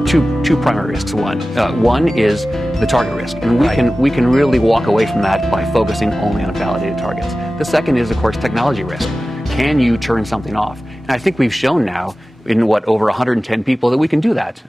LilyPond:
<<
  \new Staff \with { instrumentName = "Vibraphone" } { \time 4/4 \key c \major \tempo 4 = 134 d'2. r4 | r8 c''4. e''8 d''4. | e''8 r4 d''4. f''8 e''8~ | e''4 f''8 r4 e''4 f''8~ |
f''4 r2. | r1 | r1 | }
  \new Staff \with { instrumentName = "Alto flute" } { \time 4/4 \key c \major b2. r4 | r1 | r1 | r1 |
r1 | r1 | r1 | }
  \new Staff \with { instrumentName = "Nylon-string guitar" } { \time 4/4 \key c \major << { <e b d'>4 <e b d'>4 r8 <e b d'>4 <f c' e'>8~ | <f c' e'>4 r8 <f c' e'>4 <f c' e'>4 <f b e'>8~ | <f b e'>4 <f b e'>4 r8 <f b e'>4. | <f c' e'>4. <f c' e'>4 <f c' e'>4. |
<f b>4 <f b e'>4. <f b e'>4. | <c e a d'>8 r8 <c e a d'>2.~ | <c e a d'>1 | } \\ { c2 g,2 | d2 a,2 | g,2 d2 | d2 a,2 |
g,2 d2 | r1 | r1 | } >> }
  \new Staff \with { instrumentName = "Upright bass" } { \clef bass \time 4/4 \key c \major c,4 c,4 g,4. c,8 | d,4. a,,8 a,,8 a,,4. | g,,4. d,8 d,8 d,4. | d,4. a,,8 a,,8 a,,4. |
g,,4. d,8 d,8 d,4. | c,8 r8 c,2.~ | c,1 | }
  \new DrumStaff \with { instrumentName = "Drums" } \drummode { \time 4/4 <hh bd ss>8 hh8 hh8 <hh bd>8 <hh bd ss>8 hh8 <hh ss>8 <hh bd>8 | <hh bd>8 hh8 <hh ss>8 <hh bd>8 <hh bd>8 <hh ss>8 hh8 <hh bd>8 | <hh bd ss>8 hh8 hh8 <hh bd>8 <hh bd ss>8 hh8 <hh ss>8 <hh bd>8 | <hh bd>8 hh8 <hh ss>8 <hh bd>8 <hh bd>8 <hh ss>8 hh8 <hh bd>8 |
<hh bd ss>8 hh8 hh8 <hh bd>8 <hh bd ss>8 hh8 <hh ss>8 <hh bd>8 | <bd sn>4 <cymc bd>4 r4 r4 | r4 r4 r4 r4 | }
>>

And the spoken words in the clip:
two, two primary risks. One, uh, one is the target risk, and we right. can, we can really walk away from that by focusing only on validated targets. The second is, of course, technology risk. Can you turn something off? And I think we've shown now in what over 110 people that we can do that.